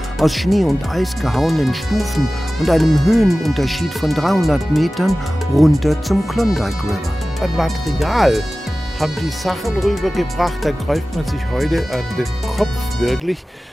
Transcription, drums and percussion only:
0.04 closed hi-hat, shaker
0.19 cross-stick, closed hi-hat, mid tom, shaker
0.36 kick, closed hi-hat
0.52 kick, shaker
0.69 closed hi-hat, mid tom, shaker
0.84 kick, closed hi-hat, shaker
1.17 mid tom, shaker
1.34 kick, cross-stick, closed hi-hat, shaker
1.49 closed hi-hat, shaker
1.67 closed hi-hat, mid tom, udu
1.82 udu, shaker
2.00 closed hi-hat, shaker
2.15 closed hi-hat, mid tom, shaker
2.48 shaker
2.65 closed hi-hat, mid tom, shaker
2.80 cross-stick, closed hi-hat, shaker
2.98 closed hi-hat
3.13 mid tom, shaker
3.30 closed hi-hat, shaker
3.45 kick, closed hi-hat, shaker
3.63 closed hi-hat, mid tom
3.78 udu, shaker
3.95 kick, cross-stick, closed hi-hat, shaker
4.11 closed hi-hat, mid tom, shaker
4.28 closed hi-hat, udu
4.43 udu, shaker
4.61 kick, closed hi-hat, mid tom, shaker
4.76 closed hi-hat, shaker
4.93 closed hi-hat
5.09 mid tom, shaker
5.26 closed hi-hat, shaker
5.41 cross-stick, closed hi-hat, shaker
5.58 kick, closed hi-hat, mid tom
5.74 kick, shaker
5.91 closed hi-hat, shaker
6.06 kick, closed hi-hat, shaker
6.24 mid tom
6.39 shaker
6.56 kick, cross-stick, closed hi-hat, shaker
6.71 closed hi-hat, mid tom, shaker
6.89 closed hi-hat, udu
7.04 udu, shaker
7.21 closed hi-hat, mid tom, shaker
7.37 closed hi-hat, shaker
7.69 mid tom, shaker
7.87 closed hi-hat, shaker
8.02 cross-stick, closed hi-hat, shaker
8.19 closed hi-hat, mid tom
8.34 shaker
8.52 closed hi-hat, shaker
8.67 kick, closed hi-hat, mid tom, shaker
8.99 udu, shaker
9.17 kick, cross-stick, closed hi-hat, mid tom, shaker
9.32 closed hi-hat, shaker
9.49 closed hi-hat, udu
9.64 mid tom, udu, shaker
9.82 kick, closed hi-hat, shaker
9.97 closed hi-hat, shaker
10.15 closed hi-hat, mid tom
10.30 shaker
10.47 closed hi-hat, shaker
10.62 cross-stick, closed hi-hat, mid tom, shaker
10.80 kick, closed hi-hat
10.95 kick, shaker
11.13 closed hi-hat, mid tom, shaker
11.28 kick, closed hi-hat, shaker
11.60 mid tom, shaker
11.78 kick, cross-stick, closed hi-hat, shaker
11.93 closed hi-hat, shaker
12.10 closed hi-hat, mid tom, udu
12.25 udu, shaker
12.43 closed hi-hat, shaker
12.58 closed hi-hat, mid tom, shaker
12.91 shaker
13.08 closed hi-hat, mid tom, shaker

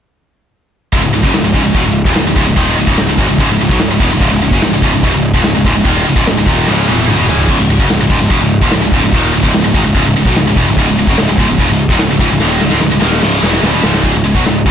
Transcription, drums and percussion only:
0.93 kick, open hi-hat
1.23 kick
1.34 snare, open hi-hat
1.54 kick
1.75 kick, open hi-hat
2.05 kick, snare
2.16 snare, open hi-hat
2.36 kick
2.57 kick, open hi-hat
2.68 snare
2.87 kick
2.97 snare, open hi-hat
3.18 kick
3.38 kick, open hi-hat
3.69 kick, snare
3.79 snare, open hi-hat
4.00 kick
4.20 kick, open hi-hat
4.30 snare
4.51 kick
4.62 snare, open hi-hat
4.82 kick
5.03 kick, open hi-hat
5.34 kick
5.44 snare, open hi-hat
5.65 kick
5.85 kick, open hi-hat
5.97 snare
6.16 kick
6.27 snare, open hi-hat
6.46 kick
6.68 snare
6.88 high tom
6.99 high tom
7.08 mid tom
7.29 floor tom
7.39 floor tom
7.49 kick, crash
7.79 kick
7.90 snare, open hi-hat
8.10 kick
8.31 kick, open hi-hat
8.61 kick, snare
8.71 snare, open hi-hat
8.92 kick
9.13 kick, open hi-hat
9.44 kick
9.54 snare, open hi-hat
9.74 kick
9.95 kick, open hi-hat
10.25 kick
10.36 snare, open hi-hat
10.56 kick
10.77 kick, open hi-hat
10.88 snare
11.07 kick
11.17 snare, open hi-hat
11.38 kick
11.58 kick, open hi-hat
11.89 kick, snare
11.99 snare, open hi-hat
12.19 kick
12.40 snare
12.61 snare
12.72 snare
12.81 snare
13.02 snare
13.12 snare
13.23 snare
13.44 snare
13.53 snare
13.63 snare
13.84 snare
13.94 snare
14.04 kick, open hi-hat
14.25 open hi-hat
14.35 kick
14.46 snare, open hi-hat
14.66 kick, open hi-hat

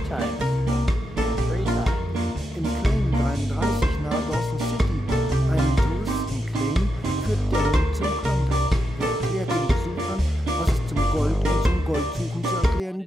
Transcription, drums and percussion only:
0.19 closed hi-hat
0.39 closed hi-hat
0.67 closed hi-hat
0.87 kick, cross-stick, closed hi-hat
1.17 closed hi-hat
1.37 closed hi-hat
1.66 closed hi-hat
1.86 kick, cross-stick, closed hi-hat
2.16 closed hi-hat
2.37 closed hi-hat
2.64 closed hi-hat
2.85 kick, cross-stick, closed hi-hat
3.14 open hi-hat
3.35 closed hi-hat
3.63 closed hi-hat
3.82 kick, cross-stick, closed hi-hat
4.11 closed hi-hat
4.31 closed hi-hat
4.59 closed hi-hat
4.79 kick, cross-stick, closed hi-hat
5.09 closed hi-hat
5.29 closed hi-hat
5.58 closed hi-hat
5.77 kick, cross-stick, closed hi-hat
6.07 closed hi-hat
6.27 closed hi-hat
6.55 closed hi-hat
6.76 kick, cross-stick, closed hi-hat
7.04 closed hi-hat
7.25 closed hi-hat
7.54 closed hi-hat
7.73 kick, cross-stick, closed hi-hat
8.03 closed hi-hat
8.24 closed hi-hat
8.51 closed hi-hat
8.72 kick, cross-stick, closed hi-hat
9.01 closed hi-hat
9.21 closed hi-hat
9.49 closed hi-hat
9.69 kick, cross-stick, closed hi-hat
9.99 closed hi-hat
10.19 closed hi-hat
10.47 closed hi-hat
10.67 kick, cross-stick, closed hi-hat
10.96 closed hi-hat
11.16 closed hi-hat
11.45 closed hi-hat
11.65 kick, cross-stick, closed hi-hat
11.95 closed hi-hat
12.15 closed hi-hat
12.43 closed hi-hat
12.64 kick, cross-stick, closed hi-hat

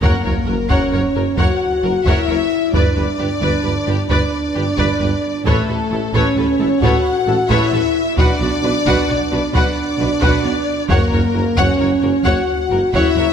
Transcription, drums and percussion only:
0.02 taiko
0.70 taiko
1.38 taiko
2.06 taiko
2.74 taiko
3.42 taiko
4.10 taiko
4.78 taiko
5.46 taiko
6.15 taiko
6.82 taiko
7.50 taiko
8.18 taiko
8.86 taiko
9.54 taiko
10.22 taiko
10.90 taiko
11.58 taiko
12.26 taiko
12.94 taiko

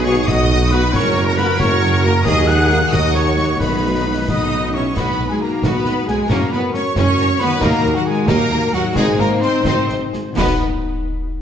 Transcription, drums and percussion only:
0.06 snare
0.28 concert bass drum, snare
0.50 snare
0.72 snare
0.93 concert bass drum, snare
1.38 snare
1.60 concert bass drum, snare
2.25 concert bass drum, snare, crash
2.48 snare
2.70 snare
2.93 concert bass drum, snare
3.15 snare
3.38 snare
3.60 concert bass drum, snare
4.29 concert bass drum, snare
4.97 concert bass drum, snare, crash
5.63 concert bass drum, snare
5.86 snare
6.08 snare
6.30 concert bass drum, snare
6.74 snare
6.96 concert bass drum, snare
7.18 snare
7.40 snare
7.61 concert bass drum, snare, crash
8.28 concert bass drum, snare
8.51 snare
8.73 snare
8.96 concert bass drum, snare
9.42 snare
9.65 concert bass drum, snare
9.89 snare
10.13 snare
10.37 concert bass drum, snare, crash

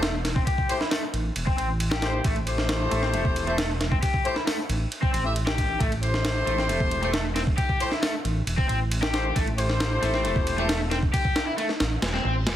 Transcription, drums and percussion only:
0.03 snare, ride
0.25 snare, ride
0.36 kick
0.47 kick, ride
0.58 kick
0.69 ride
0.81 snare
0.91 snare, open hi-hat
1.14 ride
1.36 ride
1.47 kick
1.58 ride
1.80 ride
1.91 snare
2.02 snare, ride
2.24 kick, ride
2.36 ride
2.47 ride
2.58 snare
2.69 snare, ride
2.91 ride
3.03 snare
3.14 ride
3.25 kick
3.36 ride
3.47 ride
3.58 snare, ride
3.81 snare, ride
3.92 kick
4.03 kick, ride
4.14 kick
4.25 ride
4.36 snare
4.47 snare, open hi-hat
4.69 ride
4.92 ride
5.03 kick
5.14 ride
5.36 ride
5.47 snare
5.58 kick, ride
5.80 kick, ride
5.92 ride
6.03 ride
6.14 snare
6.25 snare, ride
6.47 ride
6.58 snare
6.69 ride
6.80 kick
6.91 ride
7.03 ride
7.14 snare, ride
7.36 snare, ride
7.47 kick
7.58 kick, ride
7.69 kick
7.80 ride
7.92 snare
8.03 snare, open hi-hat
8.25 ride
8.47 ride
8.58 kick
8.69 ride
8.91 ride
9.03 snare
9.14 snare, ride
9.36 kick, ride
9.47 ride
9.58 ride
9.70 snare
9.80 snare, ride
10.03 ride
10.14 snare
10.25 ride
10.36 kick
10.47 ride
10.58 ride
10.69 snare, ride
10.91 snare, ride
11.03 kick
11.14 kick, ride
11.25 kick
11.36 snare, ride
11.58 ride
11.69 snare
11.80 snare, ride
12.02 snare, ride
12.14 snare
12.47 snare, ride

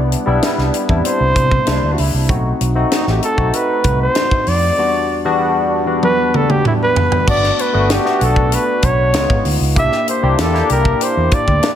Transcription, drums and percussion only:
0.12 closed hi-hat
0.43 snare, closed hi-hat
0.58 snare
0.74 closed hi-hat
0.89 kick
1.05 closed hi-hat
1.36 kick, closed hi-hat
1.51 kick
1.67 snare, closed hi-hat
1.98 open hi-hat
2.29 kick, closed hi-hat
2.61 closed hi-hat
2.92 snare, closed hi-hat
3.07 snare
3.23 closed hi-hat
3.38 kick
3.53 closed hi-hat
3.84 kick, closed hi-hat
4.15 snare, closed hi-hat
4.31 kick
4.47 open hi-hat
6.03 high tom
6.34 mid tom
6.50 mid tom
6.65 mid tom
6.96 floor tom
7.12 floor tom
7.28 kick, crash
7.44 snare
7.59 closed hi-hat
7.90 snare, closed hi-hat
8.06 snare
8.21 closed hi-hat
8.36 kick
8.52 closed hi-hat
8.82 kick, closed hi-hat
9.14 snare, closed hi-hat
9.30 kick
9.45 open hi-hat
9.76 kick, closed hi-hat
9.92 snare
10.08 closed hi-hat
10.39 snare, closed hi-hat
10.55 snare
10.70 closed hi-hat
10.85 kick
11.01 closed hi-hat
11.31 kick, closed hi-hat
11.48 kick
11.63 snare, closed hi-hat

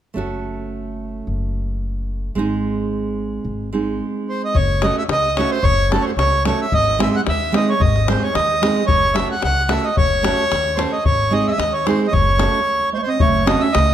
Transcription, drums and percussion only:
4.55 davul low
4.82 davul high
5.09 davul high
5.37 davul high
5.65 davul low
5.92 davul high
6.19 davul high
6.45 davul high
6.72 davul low
7.00 davul high
7.27 davul high
7.54 davul high
7.82 davul low
7.96 davul high
8.08 davul high
8.23 davul high
8.35 davul high
8.63 davul high
8.76 davul high
8.88 davul low
9.16 davul high
9.42 davul high
9.69 davul high
9.97 davul low
10.24 davul high
10.52 davul high
10.79 davul high
11.05 davul low
11.60 davul high
11.87 davul high
12.14 davul low
12.29 davul high
12.40 davul high
12.54 davul high
13.20 davul low
13.47 davul high
13.75 davul high

